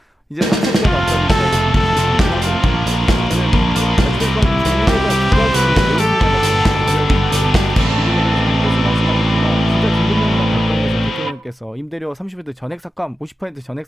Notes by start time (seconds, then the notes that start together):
0.41 snare
0.52 snare
0.63 snare
0.74 snare
0.84 F1 F3 A3 C4 F4, kick
1.08 F1, closed hi-hat
1.30 F1 A4, kick, snare
1.53 F1, closed hi-hat
1.74 F1 F3 A3 C4 A4, kick
1.96 F1 A3 C4 F4, closed hi-hat
2.19 F1 A3 C4 F4 G4, kick, snare
2.42 F4, closed hi-hat
2.63 A#1 F3 A#3 D4 F4, kick
2.86 A#1, closed hi-hat
3.08 A#1, kick, snare
3.31 A#1, closed hi-hat
3.52 A#1 F3 A#3 D4, kick
3.75 A#1 F3 A#3 D4 F4, closed hi-hat
3.96 B1 F3 A#3 D4 F4, kick, snare
4.20 C2 E3 C4 E4 G4, closed hi-hat
4.41 C2 E4 G4 E5 G5 E6, kick
4.65 C2, closed hi-hat
4.87 C2 G4, kick, snare
5.09 C2 E3 C4 E4 G4, closed hi-hat
5.31 C2 E3 C4 E4 G4 C5, kick
5.52 C2 E3 C4 E4 G4 B4, closed hi-hat
5.76 A1, kick, snare
5.98 A4, closed hi-hat
6.20 G1 B3 D4 G4 A4 B5 D6, kick
6.43 G1, closed hi-hat
6.65 G1, kick, snare
6.87 G1, closed hi-hat
7.09 G1 B3 D4 G4, kick
7.31 G1 B3 D4 G4, closed hi-hat
7.54 G1 B3 D4 G4, kick, snare
7.74 A1 E3 C4 E4 B4 D5 G5, kick, crash
7.78 A3 C4 A4